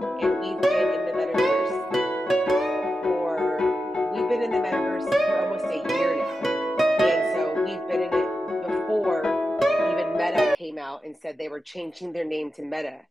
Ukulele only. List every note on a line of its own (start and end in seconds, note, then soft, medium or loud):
0.01 0.23 C4 soft
0.01 0.21 E4 soft
0.01 0.21 B4 medium
0.22 0.58 E4 medium
0.22 0.58 F#4 medium
0.22 0.58 A4 medium
0.22 0.57 C#5 medium
0.58 0.77 E4 soft
0.58 0.78 F#4 soft
0.58 0.78 C#5 soft
0.77 1.14 E4 medium
0.77 1.13 F#4 medium
0.77 1.14 A4 medium
0.77 1.12 C#5 medium
1.13 1.33 E4 soft
1.13 1.33 F#4 soft
1.13 1.34 C#5 soft
1.34 1.70 E4 medium
1.34 1.69 F#4 medium
1.34 1.70 A4 medium
1.34 1.68 C#5 medium
1.69 1.90 E4 soft
1.69 1.91 F#4 soft
1.69 1.90 C#5 medium
1.91 2.27 E4 soft
1.91 2.26 F#4 soft
1.91 2.26 A4 medium
1.91 2.25 C#5 medium
2.26 2.47 E4 soft
2.26 2.46 F#4 soft
2.26 2.46 C#5 soft
2.46 2.83 D#4 medium
2.46 2.82 F#4 medium
2.46 2.81 A4 medium
2.46 2.82 B4 medium
2.82 3.02 D#4 soft
2.82 3.03 F#4 soft
2.82 3.03 A4 soft
3.03 3.38 D#4 medium
3.03 3.38 F#4 medium
3.03 3.36 A4 medium
3.03 3.39 B4 medium
3.38 3.58 D#4 soft
3.38 3.58 F#4 soft
3.38 3.59 A4 medium
3.58 3.95 D#4 medium
3.58 3.94 F#4 medium
3.58 3.93 A4 medium
3.58 3.95 B4 medium
3.94 4.15 D#4 soft
3.94 4.16 F#4 soft
3.94 4.16 A4 medium
4.15 4.52 D#4 medium
4.15 4.51 F#4 medium
4.15 4.50 A4 medium
4.15 4.52 B4 medium
4.51 4.71 D#4 soft
4.51 4.71 F#4 medium
4.51 4.70 A4 soft
4.72 5.08 C#4 medium
4.72 5.07 E4 medium
4.72 5.06 A4 medium
4.72 5.05 C#5 medium
5.07 5.28 C#4 soft
5.07 5.28 E4 soft
5.07 5.28 C#5 soft
5.28 5.64 C#4 medium
5.28 5.63 E4 medium
5.28 5.64 A4 medium
5.28 5.62 C#5 medium
5.63 5.84 C#4 soft
5.63 5.83 E4 soft
5.63 5.84 C#5 soft
5.84 6.21 C#4 medium
5.84 6.20 E4 medium
5.84 6.21 A4 medium
5.84 6.19 C#5 medium
6.20 6.40 C#4 soft
6.20 6.41 E4 soft
6.20 6.41 C#5 soft
6.41 6.78 C#4 medium
6.41 6.77 E4 medium
6.41 6.77 A4 soft
6.41 6.76 C#5 medium
6.77 6.99 C#4 soft
6.77 6.98 E4 soft
6.77 6.98 C#5 soft
6.98 7.34 E4 medium
6.98 7.34 F#4 medium
6.98 7.34 A4 medium
6.98 7.33 C#5 medium
7.34 7.54 E4 soft
7.34 7.55 F#4 soft
7.34 7.55 C#5 soft
7.55 7.91 E4 medium
7.55 7.91 F#4 medium
7.55 7.90 A4 medium
7.55 7.89 C#5 medium
7.91 8.11 E4 soft
7.91 8.11 F#4 soft
7.91 8.11 C#5 soft
8.12 8.47 E4 medium
8.12 8.47 F#4 medium
8.12 8.47 A4 medium
8.12 8.47 C#5 medium
8.48 8.67 E4 soft
8.48 8.68 F#4 soft
8.48 8.68 C#5 medium
8.68 9.04 E4 medium
8.68 9.03 F#4 medium
8.68 9.03 A4 medium
8.68 9.02 C#5 medium
9.03 9.23 E4 soft
9.03 9.24 F#4 medium
9.03 9.23 C#5 medium
9.24 9.60 E4 medium
9.24 9.59 G#4 medium
9.24 9.59 B4 medium
9.24 9.57 E5 medium
9.59 9.78 E4 soft
9.59 9.79 G#4 soft
9.59 9.80 E5 soft
9.79 10.15 E4 medium
9.79 10.15 G#4 medium
9.79 10.15 B4 medium
9.79 10.14 E5 medium
10.15 10.36 E4 soft
10.15 10.35 G#4 soft
10.15 10.34 E5 soft
10.35 10.55 D#4 medium
10.35 10.55 F#4 medium
10.35 10.55 A4 medium
10.35 10.55 B4 medium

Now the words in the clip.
and we've been in the metaverse for we've been in the metaverse for almost a year now, and so we've been in it before even Meta came out and said they were changing their name to Meta.